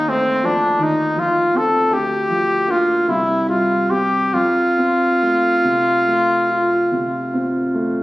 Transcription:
0.00 1.87 D#2 soft
0.00 0.10 D#4 medium
0.08 0.65 A3 soft
0.08 0.47 C4 medium
0.43 1.01 F3 soft
0.43 0.84 D4 medium
0.79 1.38 D#3 soft
0.83 1.21 D#4 medium
1.16 1.76 F3 soft
1.16 1.58 F4 medium
1.54 1.91 C4 soft
1.54 1.95 A4 medium
1.90 3.04 D2 soft
1.90 2.72 G4 medium
2.29 2.92 F3 soft
2.67 3.03 A#3 soft
2.67 3.03 D4 soft
2.67 3.11 F4 medium
3.08 4.30 C2 soft
3.08 3.48 E4 medium
3.48 4.16 G3 soft
3.48 3.92 F4 medium
3.90 4.30 C4 soft
3.90 4.35 G4 medium
3.90 4.30 G4 soft
4.34 6.87 F2 soft
4.34 8.02 F4 medium
4.78 5.47 C4 soft
5.22 5.90 A3 soft
5.64 6.33 C3 soft
6.07 6.75 A3 soft
6.50 7.16 F4 soft
6.92 7.58 C3 soft
7.34 8.00 C4 soft
7.75 8.02 A3 soft

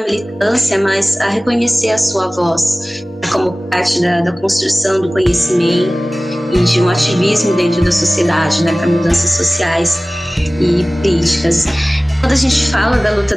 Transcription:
0.11 5.21 G2 soft
0.11 5.21 B3 soft
0.11 5.21 D4 soft
0.11 5.21 F4 soft
0.11 5.21 A#4 soft
5.25 6.51 C3 medium
5.25 6.94 D#3 soft
5.25 6.96 A#3 soft
5.25 10.33 D5 medium
5.25 kick loud
5.25 crash medium
5.64 6.08 D#4 medium
5.64 5.69 B4 medium
5.68 6.09 C5 medium
5.68 ride soft
6.10 6.51 D#4 medium
6.10 6.52 C5 medium
6.10 ride medium
6.52 7.79 A#2 medium
6.52 6.93 G4 medium
6.52 6.95 D#5 medium
6.52 snare medium
6.52 ride medium
6.95 7.35 D3 soft
6.95 7.35 D#3 soft
6.95 7.35 A#3 soft
6.95 7.36 G4 medium
6.95 7.38 D#5 medium
6.95 ride medium
7.39 9.05 D#4 medium
7.39 9.06 C5 medium
7.39 ride medium
7.82 9.06 G2 medium
7.82 kick medium
7.82 ride medium
8.24 ride medium
8.67 ride medium
9.09 10.34 F2 medium
9.09 snare medium
9.09 ride medium
9.52 ride medium
9.95 ride medium
10.36 11.61 D#2 medium
10.36 11.60 D#3 soft
10.36 11.61 A#3 soft
10.36 11.61 D4 medium
10.36 kick loud
10.36 ride medium
10.80 ride medium
11.22 ride medium
11.65 12.88 D2 medium
11.65 snare medium
11.65 ride medium
12.08 ride soft
12.51 12.89 A#3 soft
12.51 12.89 D4 soft
12.51 12.89 D#4 soft
12.51 ride medium
12.93 13.32 C2 medium
12.93 kick medium
12.93 ride medium

